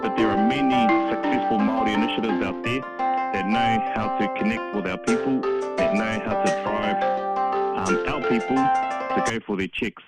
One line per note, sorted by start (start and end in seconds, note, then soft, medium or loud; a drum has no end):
0.00 1.83 C3 medium
0.00 0.20 A3 medium
0.00 1.58 C4 medium
0.00 0.72 D4 medium
0.00 0.97 E4 medium
0.00 0.29 G4 medium
0.00 1.07 A4 medium
0.18 0.71 G3 medium
0.18 0.88 E4 medium
0.37 0.53 G4 medium
0.54 1.42 G4 medium
0.72 1.22 G3 medium
0.72 2.40 D4 medium
0.89 1.21 E4 loud
1.07 1.93 A4 medium
1.23 2.33 G3 medium
1.23 1.40 D4 medium
1.42 2.83 G4 medium
1.59 1.77 C4 medium
1.59 1.95 C4 medium
1.77 2.98 C4 medium
1.94 2.27 D4 medium
1.94 3.25 A4 medium
2.28 4.62 F3 medium
2.28 4.34 C4 medium
2.64 3.75 D5 medium
2.82 4.34 F4 medium
2.99 3.51 C4 medium
3.17 3.33 C5 medium
3.33 4.22 C5 medium
3.52 4.02 C4 medium
3.52 4.93 G4 medium
3.86 4.73 D5 medium
4.03 5.83 C4 medium
4.22 5.41 C5 medium
4.39 4.56 F4 medium
4.57 6.08 F4 medium
4.73 5.84 D5 medium
5.07 7.42 C3 medium
5.07 5.43 A4 medium
5.07 shaker medium
5.43 5.75 G4 medium
5.43 5.96 A4 medium
5.61 6.30 D4 medium
5.61 shaker soft
5.78 6.30 G3 medium
5.78 7.01 G4 medium
5.78 6.50 E5 medium
5.78 shaker soft
5.96 7.28 A4 medium
5.96 shaker soft
6.12 shaker soft
6.31 6.82 G3 medium
6.31 7.99 D4 medium
6.47 7.02 D5 loud
6.47 shaker medium
6.66 8.12 F4 medium
6.83 7.91 G3 medium
7.01 7.17 G4 medium
7.01 7.54 C5 medium
7.17 8.58 G4 medium
7.36 8.56 C4 medium
7.52 7.88 G4 medium
7.52 8.84 A4 medium
7.86 9.30 F3 medium
7.86 8.20 A4 medium
7.86 shaker medium
8.06 8.46 E5 medium
8.14 8.40 F5 medium
8.22 9.23 A4 medium
8.22 8.47 G5 medium
8.31 8.56 A5 medium
8.40 8.74 F5 medium
8.40 shaker soft
8.48 8.65 G5 medium
8.56 9.09 C4 medium
8.56 9.30 A5 medium
8.56 shaker soft
8.65 9.30 G5 medium
8.75 9.16 F5 medium
8.75 shaker soft
8.82 9.09 E5 medium
8.90 9.18 D5 medium
8.90 shaker soft
9.00 9.25 C5 medium
9.10 9.30 C4 medium
9.10 9.30 E5 medium
9.18 9.30 D5 medium
9.26 9.30 C5 medium
9.26 shaker medium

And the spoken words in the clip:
but there are many successful Maori initiatives out there that know how to connect with our people, that know how to drive um, our people to go for their checks.